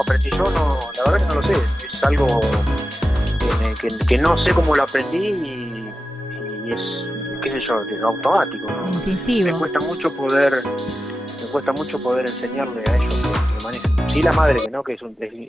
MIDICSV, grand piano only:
0, 0, Header, 1, 2, 480
1, 0, Start_track
1, 0, Key_signature, 5, "major"
1, 0, Tempo, 491803
1, 1032, Time_signature, 4, 2, 24, 8
1, 14306, End_track
2, 0, Start_track
2, 0, Title_t, "Grand piano"
2, 0, Program_c, 0, 0
2, 312, Note_on_c, 0, 54, 100
2, 312, Note_on_c, 0, 61, 86
2, 312, Note_on_c, 0, 66, 88
2, 312, Note_on_c, 0, 70, 107
2, 423, Note_off_c, 0, 54, 0
2, 423, Note_off_c, 0, 61, 0
2, 423, Note_off_c, 0, 66, 0
2, 424, Note_off_c, 0, 70, 0
2, 443, Note_on_c, 0, 54, 92
2, 443, Note_on_c, 0, 61, 82
2, 443, Note_on_c, 0, 66, 83
2, 443, Note_on_c, 0, 70, 95
2, 646, Note_off_c, 0, 54, 0
2, 646, Note_off_c, 0, 61, 0
2, 646, Note_off_c, 0, 66, 0
2, 646, Note_off_c, 0, 70, 0
2, 1032, Note_on_c, 0, 49, 96
2, 1032, Note_on_c, 0, 56, 91
2, 1032, Note_on_c, 0, 59, 86
2, 1032, Note_on_c, 0, 61, 90
2, 1032, Note_on_c, 0, 64, 89
2, 1032, Note_on_c, 0, 71, 112
2, 1372, Note_off_c, 0, 49, 0
2, 1372, Note_off_c, 0, 56, 0
2, 1372, Note_off_c, 0, 59, 0
2, 1372, Note_off_c, 0, 61, 0
2, 1372, Note_off_c, 0, 64, 0
2, 1372, Note_off_c, 0, 71, 0
2, 1403, Note_on_c, 0, 49, 86
2, 1403, Note_on_c, 0, 56, 82
2, 1403, Note_on_c, 0, 59, 79
2, 1403, Note_on_c, 0, 61, 81
2, 1403, Note_on_c, 0, 64, 78
2, 1403, Note_on_c, 0, 71, 93
2, 1521, Note_off_c, 0, 71, 0
2, 1522, Note_off_c, 0, 49, 0
2, 1522, Note_off_c, 0, 56, 0
2, 1522, Note_off_c, 0, 59, 0
2, 1522, Note_off_c, 0, 61, 0
2, 1522, Note_off_c, 0, 64, 0
2, 2123, Note_on_c, 0, 49, 88
2, 2123, Note_on_c, 0, 56, 80
2, 2123, Note_on_c, 0, 59, 78
2, 2123, Note_on_c, 0, 61, 80
2, 2123, Note_on_c, 0, 64, 78
2, 2123, Note_on_c, 0, 73, 95
2, 2241, Note_off_c, 0, 49, 0
2, 2241, Note_off_c, 0, 56, 0
2, 2241, Note_off_c, 0, 59, 0
2, 2241, Note_off_c, 0, 61, 0
2, 2241, Note_off_c, 0, 64, 0
2, 2241, Note_off_c, 0, 73, 0
2, 2363, Note_on_c, 0, 49, 81
2, 2363, Note_on_c, 0, 56, 76
2, 2363, Note_on_c, 0, 59, 75
2, 2363, Note_on_c, 0, 61, 76
2, 2363, Note_on_c, 0, 64, 73
2, 2363, Note_on_c, 0, 71, 93
2, 2481, Note_off_c, 0, 49, 0
2, 2481, Note_off_c, 0, 56, 0
2, 2481, Note_off_c, 0, 59, 0
2, 2481, Note_off_c, 0, 61, 0
2, 2481, Note_off_c, 0, 64, 0
2, 2481, Note_off_c, 0, 71, 0
2, 2603, Note_on_c, 0, 44, 99
2, 2603, Note_on_c, 0, 56, 88
2, 2603, Note_on_c, 0, 59, 92
2, 2603, Note_on_c, 0, 61, 92
2, 2603, Note_on_c, 0, 64, 91
2, 2603, Note_on_c, 0, 71, 111
2, 2699, Note_off_c, 0, 44, 0
2, 2699, Note_off_c, 0, 56, 0
2, 2699, Note_off_c, 0, 59, 0
2, 2699, Note_off_c, 0, 61, 0
2, 2699, Note_off_c, 0, 64, 0
2, 2699, Note_off_c, 0, 71, 0
2, 2951, Note_on_c, 0, 66, 84
2, 2952, Note_on_c, 0, 44, 95
2, 2952, Note_on_c, 0, 56, 84
2, 2952, Note_on_c, 0, 59, 87
2, 2952, Note_on_c, 0, 63, 86
2, 2952, Note_on_c, 0, 73, 102
2, 3161, Note_off_c, 0, 44, 0
2, 3161, Note_off_c, 0, 56, 0
2, 3161, Note_off_c, 0, 59, 0
2, 3161, Note_off_c, 0, 63, 0
2, 3161, Note_off_c, 0, 66, 0
2, 3161, Note_off_c, 0, 73, 0
2, 3323, Note_on_c, 0, 44, 75
2, 3323, Note_on_c, 0, 59, 69
2, 3323, Note_on_c, 0, 66, 68
2, 3323, Note_on_c, 0, 71, 83
2, 3324, Note_on_c, 0, 56, 71
2, 3324, Note_on_c, 0, 63, 70
2, 3442, Note_off_c, 0, 44, 0
2, 3442, Note_off_c, 0, 56, 0
2, 3442, Note_off_c, 0, 59, 0
2, 3442, Note_off_c, 0, 63, 0
2, 3442, Note_off_c, 0, 66, 0
2, 3442, Note_off_c, 0, 71, 0
2, 4152, Note_on_c, 0, 44, 92
2, 4153, Note_on_c, 0, 56, 89
2, 4153, Note_on_c, 0, 59, 84
2, 4153, Note_on_c, 0, 63, 84
2, 4153, Note_on_c, 0, 66, 86
2, 4153, Note_on_c, 0, 71, 105
2, 4292, Note_off_c, 0, 44, 0
2, 4292, Note_off_c, 0, 56, 0
2, 4292, Note_off_c, 0, 59, 0
2, 4292, Note_off_c, 0, 63, 0
2, 4292, Note_off_c, 0, 66, 0
2, 4292, Note_off_c, 0, 71, 0
2, 4392, Note_on_c, 0, 44, 93
2, 4392, Note_on_c, 0, 56, 87
2, 4392, Note_on_c, 0, 59, 87
2, 4392, Note_on_c, 0, 63, 88
2, 4392, Note_on_c, 0, 66, 85
2, 4392, Note_on_c, 0, 71, 104
2, 4531, Note_off_c, 0, 59, 0
2, 4531, Note_off_c, 0, 66, 0
2, 4531, Note_off_c, 0, 71, 0
2, 4532, Note_off_c, 0, 44, 0
2, 4532, Note_off_c, 0, 56, 0
2, 4532, Note_off_c, 0, 63, 0
2, 4872, Note_on_c, 0, 47, 71
2, 4872, Note_on_c, 0, 63, 63
2, 4872, Note_on_c, 0, 66, 64
2, 4872, Note_on_c, 0, 71, 77
2, 6526, Note_off_c, 0, 47, 0
2, 6526, Note_off_c, 0, 63, 0
2, 6526, Note_off_c, 0, 66, 0
2, 6526, Note_off_c, 0, 71, 0
2, 6552, Note_on_c, 0, 54, 70
2, 6552, Note_on_c, 0, 61, 65
2, 6552, Note_on_c, 0, 66, 67
2, 6552, Note_on_c, 0, 70, 79
2, 8446, Note_off_c, 0, 54, 0
2, 8446, Note_off_c, 0, 61, 0
2, 8446, Note_off_c, 0, 66, 0
2, 8446, Note_off_c, 0, 70, 0
2, 8472, Note_on_c, 0, 49, 72
2, 8472, Note_on_c, 0, 56, 67
2, 8472, Note_on_c, 0, 59, 66
2, 8472, Note_on_c, 0, 61, 65
2, 8472, Note_on_c, 0, 64, 65
2, 8473, Note_on_c, 0, 71, 79
2, 10366, Note_off_c, 0, 49, 0
2, 10366, Note_off_c, 0, 56, 0
2, 10366, Note_off_c, 0, 59, 0
2, 10366, Note_off_c, 0, 61, 0
2, 10366, Note_off_c, 0, 64, 0
2, 10366, Note_off_c, 0, 71, 0
2, 10392, Note_on_c, 0, 44, 74
2, 10392, Note_on_c, 0, 56, 67
2, 10392, Note_on_c, 0, 59, 67
2, 10392, Note_on_c, 0, 63, 68
2, 10392, Note_on_c, 0, 66, 66
2, 10392, Note_on_c, 0, 71, 82
2, 12072, Note_off_c, 0, 44, 0
2, 12072, Note_off_c, 0, 56, 0
2, 12072, Note_off_c, 0, 59, 0
2, 12072, Note_off_c, 0, 63, 0
2, 12072, Note_off_c, 0, 66, 0
2, 12072, Note_off_c, 0, 71, 0
2, 12553, Note_on_c, 0, 47, 101
2, 12553, Note_on_c, 0, 63, 87
2, 12553, Note_on_c, 0, 66, 89
2, 12553, Note_on_c, 0, 71, 108
2, 12892, Note_off_c, 0, 47, 0
2, 12892, Note_off_c, 0, 63, 0
2, 12892, Note_off_c, 0, 66, 0
2, 12892, Note_off_c, 0, 71, 0
2, 12924, Note_on_c, 0, 47, 89
2, 12924, Note_on_c, 0, 63, 79
2, 12924, Note_on_c, 0, 66, 81
2, 12924, Note_on_c, 0, 71, 99
2, 13042, Note_off_c, 0, 47, 0
2, 13042, Note_off_c, 0, 63, 0
2, 13042, Note_off_c, 0, 66, 0
2, 13042, Note_off_c, 0, 71, 0
2, 13643, Note_on_c, 0, 47, 88
2, 13643, Note_on_c, 0, 66, 83
2, 13643, Note_on_c, 0, 73, 96
2, 13644, Note_on_c, 0, 63, 80
2, 13762, Note_off_c, 0, 47, 0
2, 13762, Note_off_c, 0, 63, 0
2, 13762, Note_off_c, 0, 66, 0
2, 13762, Note_off_c, 0, 73, 0
2, 13884, Note_on_c, 0, 47, 82
2, 13884, Note_on_c, 0, 63, 75
2, 13884, Note_on_c, 0, 66, 75
2, 13884, Note_on_c, 0, 71, 94
2, 14002, Note_off_c, 0, 47, 0
2, 14002, Note_off_c, 0, 63, 0
2, 14002, Note_off_c, 0, 66, 0
2, 14002, Note_off_c, 0, 71, 0
2, 14123, Note_on_c, 0, 63, 102
2, 14123, Note_on_c, 0, 66, 92
2, 14124, Note_on_c, 0, 71, 111
2, 14219, Note_off_c, 0, 63, 0
2, 14219, Note_off_c, 0, 66, 0
2, 14219, Note_off_c, 0, 71, 0
2, 14306, End_track
0, 0, End_of_file